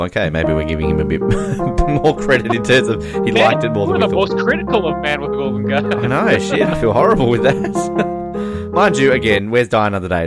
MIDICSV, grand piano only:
0, 0, Header, 1, 2, 480
1, 0, Start_track
1, 0, Key_signature, -3, "major"
1, 0, Tempo, 385604
1, 296, Time_signature, 4, 2, 24, 8
1, 11686, End_track
2, 0, Start_track
2, 0, Title_t, "Grand piano"
2, 0, Program_c, 0, 0
2, 535, Note_on_c, 0, 51, 68
2, 541, Note_on_c, 0, 63, 66
2, 548, Note_on_c, 0, 75, 75
2, 929, Note_off_c, 0, 51, 0
2, 932, Note_off_c, 0, 63, 0
2, 936, Note_off_c, 0, 75, 0
2, 1022, Note_on_c, 0, 55, 61
2, 1022, Note_on_c, 0, 67, 60
2, 1029, Note_on_c, 0, 70, 58
2, 1413, Note_off_c, 0, 55, 0
2, 1413, Note_off_c, 0, 67, 0
2, 1417, Note_off_c, 0, 70, 0
2, 1506, Note_on_c, 0, 67, 58
2, 1507, Note_on_c, 0, 55, 57
2, 1507, Note_on_c, 0, 70, 56
2, 1895, Note_off_c, 0, 67, 0
2, 1896, Note_off_c, 0, 55, 0
2, 1896, Note_off_c, 0, 70, 0
2, 1977, Note_on_c, 0, 53, 68
2, 1979, Note_on_c, 0, 65, 62
2, 1983, Note_on_c, 0, 77, 61
2, 2173, Note_off_c, 0, 53, 0
2, 2174, Note_off_c, 0, 65, 0
2, 2177, Note_off_c, 0, 77, 0
2, 2217, Note_on_c, 0, 53, 59
2, 2218, Note_on_c, 0, 65, 62
2, 2224, Note_on_c, 0, 77, 67
2, 2610, Note_off_c, 0, 53, 0
2, 2611, Note_off_c, 0, 65, 0
2, 2614, Note_off_c, 0, 77, 0
2, 2691, Note_on_c, 0, 56, 56
2, 2697, Note_on_c, 0, 68, 60
2, 2701, Note_on_c, 0, 71, 54
2, 3086, Note_off_c, 0, 56, 0
2, 3090, Note_off_c, 0, 68, 0
2, 3092, Note_off_c, 0, 71, 0
2, 3178, Note_on_c, 0, 56, 52
2, 3178, Note_on_c, 0, 68, 60
2, 3182, Note_on_c, 0, 71, 61
2, 3374, Note_off_c, 0, 56, 0
2, 3374, Note_off_c, 0, 68, 0
2, 3376, Note_off_c, 0, 71, 0
2, 3435, Note_on_c, 0, 56, 56
2, 3436, Note_on_c, 0, 68, 62
2, 3440, Note_on_c, 0, 71, 55
2, 3820, Note_off_c, 0, 56, 0
2, 3821, Note_off_c, 0, 68, 0
2, 3823, Note_off_c, 0, 71, 0
2, 3896, Note_on_c, 0, 55, 58
2, 3901, Note_on_c, 0, 67, 60
2, 3903, Note_on_c, 0, 70, 58
2, 4289, Note_off_c, 0, 55, 0
2, 4292, Note_off_c, 0, 67, 0
2, 4293, Note_off_c, 0, 70, 0
2, 4371, Note_on_c, 0, 51, 78
2, 4375, Note_on_c, 0, 63, 75
2, 4378, Note_on_c, 0, 75, 67
2, 4766, Note_off_c, 0, 51, 0
2, 4769, Note_off_c, 0, 63, 0
2, 4770, Note_off_c, 0, 75, 0
2, 4858, Note_on_c, 0, 55, 56
2, 4859, Note_on_c, 0, 67, 60
2, 4864, Note_on_c, 0, 70, 66
2, 5250, Note_off_c, 0, 55, 0
2, 5251, Note_off_c, 0, 67, 0
2, 5254, Note_off_c, 0, 70, 0
2, 5344, Note_on_c, 0, 67, 60
2, 5345, Note_on_c, 0, 55, 63
2, 5348, Note_on_c, 0, 70, 70
2, 5734, Note_off_c, 0, 55, 0
2, 5734, Note_off_c, 0, 67, 0
2, 5736, Note_off_c, 0, 70, 0
2, 5815, Note_on_c, 0, 65, 73
2, 5817, Note_on_c, 0, 53, 69
2, 5826, Note_on_c, 0, 77, 62
2, 6012, Note_off_c, 0, 65, 0
2, 6013, Note_off_c, 0, 53, 0
2, 6018, Note_off_c, 0, 77, 0
2, 6063, Note_on_c, 0, 53, 58
2, 6070, Note_on_c, 0, 65, 63
2, 6070, Note_on_c, 0, 77, 68
2, 6453, Note_off_c, 0, 53, 0
2, 6458, Note_off_c, 0, 65, 0
2, 6458, Note_off_c, 0, 77, 0
2, 6537, Note_on_c, 0, 56, 58
2, 6541, Note_on_c, 0, 68, 59
2, 6544, Note_on_c, 0, 71, 55
2, 6930, Note_off_c, 0, 56, 0
2, 6932, Note_off_c, 0, 68, 0
2, 6934, Note_off_c, 0, 71, 0
2, 7018, Note_on_c, 0, 56, 58
2, 7020, Note_on_c, 0, 68, 52
2, 7024, Note_on_c, 0, 71, 51
2, 7213, Note_off_c, 0, 56, 0
2, 7215, Note_off_c, 0, 68, 0
2, 7217, Note_off_c, 0, 71, 0
2, 7264, Note_on_c, 0, 56, 62
2, 7269, Note_on_c, 0, 68, 68
2, 7273, Note_on_c, 0, 71, 63
2, 7654, Note_off_c, 0, 56, 0
2, 7657, Note_off_c, 0, 68, 0
2, 7659, Note_off_c, 0, 71, 0
2, 7741, Note_on_c, 0, 55, 60
2, 7746, Note_on_c, 0, 67, 61
2, 7752, Note_on_c, 0, 70, 62
2, 8132, Note_off_c, 0, 55, 0
2, 8135, Note_off_c, 0, 67, 0
2, 8139, Note_off_c, 0, 70, 0
2, 8221, Note_on_c, 0, 51, 77
2, 8225, Note_on_c, 0, 63, 71
2, 8225, Note_on_c, 0, 75, 77
2, 8612, Note_off_c, 0, 51, 0
2, 8614, Note_off_c, 0, 63, 0
2, 8615, Note_off_c, 0, 75, 0
2, 8695, Note_on_c, 0, 55, 59
2, 8698, Note_on_c, 0, 67, 59
2, 8700, Note_on_c, 0, 70, 55
2, 9089, Note_off_c, 0, 55, 0
2, 9090, Note_off_c, 0, 67, 0
2, 9092, Note_off_c, 0, 70, 0
2, 9176, Note_on_c, 0, 67, 59
2, 9177, Note_on_c, 0, 55, 63
2, 9182, Note_on_c, 0, 70, 61
2, 9569, Note_off_c, 0, 67, 0
2, 9570, Note_off_c, 0, 55, 0
2, 9573, Note_off_c, 0, 70, 0
2, 9646, Note_on_c, 0, 65, 68
2, 9648, Note_on_c, 0, 53, 65
2, 9650, Note_on_c, 0, 77, 72
2, 9846, Note_off_c, 0, 65, 0
2, 9848, Note_off_c, 0, 53, 0
2, 9849, Note_off_c, 0, 77, 0
2, 9900, Note_on_c, 0, 53, 73
2, 9901, Note_on_c, 0, 65, 66
2, 9907, Note_on_c, 0, 77, 69
2, 10291, Note_off_c, 0, 53, 0
2, 10292, Note_off_c, 0, 65, 0
2, 10295, Note_off_c, 0, 77, 0
2, 10382, Note_on_c, 0, 56, 57
2, 10385, Note_on_c, 0, 68, 59
2, 10387, Note_on_c, 0, 71, 55
2, 10773, Note_off_c, 0, 56, 0
2, 10774, Note_off_c, 0, 68, 0
2, 10775, Note_off_c, 0, 71, 0
2, 10860, Note_on_c, 0, 56, 58
2, 10867, Note_on_c, 0, 68, 61
2, 10872, Note_on_c, 0, 71, 55
2, 11054, Note_off_c, 0, 56, 0
2, 11059, Note_off_c, 0, 68, 0
2, 11062, Note_off_c, 0, 71, 0
2, 11093, Note_on_c, 0, 68, 65
2, 11094, Note_on_c, 0, 56, 61
2, 11104, Note_on_c, 0, 71, 60
2, 11487, Note_off_c, 0, 68, 0
2, 11488, Note_off_c, 0, 56, 0
2, 11494, Note_off_c, 0, 71, 0
2, 11574, Note_on_c, 0, 55, 53
2, 11577, Note_on_c, 0, 67, 65
2, 11579, Note_on_c, 0, 70, 60
2, 11686, Note_off_c, 0, 55, 0
2, 11686, Note_off_c, 0, 67, 0
2, 11686, Note_off_c, 0, 70, 0
2, 11686, End_track
0, 0, End_of_file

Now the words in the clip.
Okay, maybe we're giving him a bit more credit in terms of he Man, liked it more than we the thought. most critical of Man with the Golden Gun. I know, shit, I feel horrible with that. Mind you, again, where's Die Another Day?